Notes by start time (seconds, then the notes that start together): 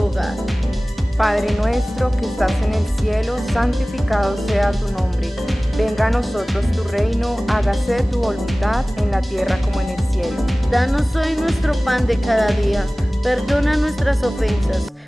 Already playing: G3 A3 G4 D5 B5 B6
0.00 A1 B3 C4 D4
0.12 closed hi-hat, high conga, shaker
0.23 G3 A3 B3 C4 D4, open hi-hat, high conga
0.37 G3 A3 B3 C4 E4, shaker
0.48 kick, snare, closed hi-hat, shaker
0.62 G3 A3 B3 C4 D4, closed hi-hat, high conga, low conga, shaker
0.73 E1, open hi-hat, muted conga
0.88 closed hi-hat, shaker
0.98 A1 C4, kick, closed hi-hat, shaker
1.13 closed hi-hat, shaker
1.23 D4, open hi-hat
1.37 G3 A3 B3 C4 D4 D5, cross-stick, closed hi-hat, shaker
1.48 A1 G3, kick, snare, closed hi-hat, shaker
1.62 closed hi-hat, low conga, shaker
1.73 A1 G5, open hi-hat, muted conga
1.88 A3, high conga, shaker
1.98 G3 A3 B3 C4 D4, kick, closed hi-hat, shaker
2.13 B3, closed hi-hat, shaker
2.23 G3 A3 B3 C4 D4, open hi-hat, muted conga, high conga
2.37 A1 G3 A3 B3 C4 E4, shaker
2.48 C4, kick, snare, closed hi-hat, shaker
2.62 D2 G3 A3 B3 C4 D4, closed hi-hat, high conga, low conga, shaker
2.73 E2 D4, open hi-hat, muted conga, high conga
2.87 G1, closed hi-hat, shaker
2.97 A1 G3 G6, kick, closed hi-hat, shaker
3.13 closed hi-hat, shaker
3.23 open hi-hat
3.37 G3 A3 B3 C4 D4, cross-stick, closed hi-hat, shaker
3.48 A1, kick, snare, closed hi-hat, shaker
3.63 B3, closed hi-hat, low conga, shaker
3.73 A1 C5, open hi-hat, muted conga
3.87 high conga, shaker
3.98 A1 G3 A3 B3 C4 D4, kick, closed hi-hat, shaker
4.13 closed hi-hat, high conga, shaker
4.23 G3 A3 B3 C4 D4, open hi-hat, high conga
4.37 G3 A3 B3 C4 E4 A4, shaker
4.48 G3, kick, snare, closed hi-hat, shaker
4.62 G3 A3 B3 C4 D4, closed hi-hat, high conga, low conga, shaker
4.73 E1, open hi-hat, muted conga
4.87 A3, closed hi-hat, shaker
4.98 A1, kick, closed hi-hat, shaker
5.13 B3, closed hi-hat, shaker
5.23 open hi-hat
5.37 G3 A3 C4 D4 C5, cross-stick, closed hi-hat, shaker
5.48 A1 C4, kick, snare, closed hi-hat, shaker
5.63 closed hi-hat, low conga, shaker
5.73 A1 D4, open hi-hat, muted conga
5.88 cross-stick, closed hi-hat, high conga, shaker
5.98 G3 A3 B3 C4 D4, kick, closed hi-hat, shaker
6.13 closed hi-hat, shaker
6.22 G3 A3 B3 C4 D4, open hi-hat, muted conga, high conga
6.37 A3, shaker
6.48 kick, snare, closed hi-hat, shaker
6.62 E2 G3 A3 B3 C4 E4, closed hi-hat, high conga, low conga, shaker
6.73 open hi-hat, muted conga, high conga
6.88 closed hi-hat, shaker
6.98 A1 G3 B5 B6, kick, closed hi-hat, shaker
7.13 closed hi-hat, shaker
7.23 open hi-hat
7.37 G3 A3 B3 C4 D4 B5, cross-stick, closed hi-hat, shaker
7.48 A1, kick, snare, closed hi-hat, shaker
7.63 B3, closed hi-hat, low conga, shaker
7.73 A1 C5, open hi-hat, muted conga
7.88 high conga, shaker
7.97 A1 G3 A3 B3 C4 D4, kick, closed hi-hat, shaker
8.12 closed hi-hat, high conga, shaker
8.23 G3 A3 B3 C4 D4, open hi-hat, high conga
8.37 G3 A3 B3 C4 E4, shaker
8.48 G3, kick, snare, closed hi-hat, shaker
8.62 G3 A3 B3 C4 D4, closed hi-hat, high conga, low conga, shaker
8.73 E1, open hi-hat, muted conga
8.87 A3, closed hi-hat, shaker
8.98 A1, kick, closed hi-hat, shaker
9.13 B3, closed hi-hat, shaker
9.23 open hi-hat
9.37 G3 A3 B3 C4 D4 D5, cross-stick, closed hi-hat, shaker
9.48 A1 C4, kick, snare, closed hi-hat, shaker
9.63 closed hi-hat, low conga, shaker
9.73 A1 D4 G5, open hi-hat, muted conga
9.87 high conga, shaker
9.98 G3 A3 B3 C4 D4, kick, closed hi-hat, shaker
10.13 closed hi-hat, shaker
10.23 G3 A3 B3 C4 D4, open hi-hat, muted conga, high conga
10.37 A1 G3 A3 B3 C4 E4, shaker
10.48 kick, snare, closed hi-hat, shaker
10.62 D2 G3 A3 B3 C4 D4, closed hi-hat, high conga, low conga, shaker
10.73 E2, open hi-hat, muted conga, high conga
10.88 G1, closed hi-hat, shaker
10.98 A1 C4, kick, closed hi-hat, shaker
11.13 closed hi-hat, shaker
11.23 D4, open hi-hat
11.37 G3 A3 B3 C4 D4, cross-stick, closed hi-hat, shaker
11.48 A1 G3, kick, snare, closed hi-hat, shaker
11.63 closed hi-hat, low conga, shaker
11.73 A1 C5, open hi-hat, muted conga
11.88 A3, high conga, shaker
11.98 A1 G3 A3 B3 C4 D4, kick, closed hi-hat, shaker
12.12 B3, closed hi-hat, high conga, shaker
12.23 G3 A3 B3 C4 D4, open hi-hat, high conga
12.37 G3 A3 B3 C4 E4 A4, shaker
12.48 C4, kick, snare, closed hi-hat, shaker
12.62 G3 A3 B3 C4 D4, closed hi-hat, high conga, low conga, shaker
12.73 E1 D4, open hi-hat, muted conga
12.88 closed hi-hat, shaker
12.98 A1 G3, kick, closed hi-hat, shaker
13.13 closed hi-hat, shaker
13.23 open hi-hat
13.37 G3 A3 C4 D4 C5, cross-stick, closed hi-hat, shaker
13.48 A1, kick, snare, closed hi-hat, shaker
13.63 B3, closed hi-hat, low conga, shaker
13.73 A1, open hi-hat, muted conga
13.88 closed hi-hat, high conga, shaker
13.98 G3 A3 B3 C4 D4, kick, closed hi-hat, shaker
14.13 closed hi-hat, shaker
14.23 G3 A3 B3 C4 D4, open hi-hat, muted conga, high conga
14.38 A1 C4, shaker
14.48 G3, kick, snare, closed hi-hat, shaker
14.62 G3 A3 B3 C4 D4 E4, closed hi-hat, high conga, low conga, shaker
14.73 C2, open hi-hat, muted conga, high conga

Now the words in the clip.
hogar. Padre nuestro que estás en el cielo, santificado sea tu nombre. Venga a nosotros tu reino, hágase tu voluntad en la tierra como en el cielo. Danos hoy nuestro pan de cada día. Perdona nuestras ofensas,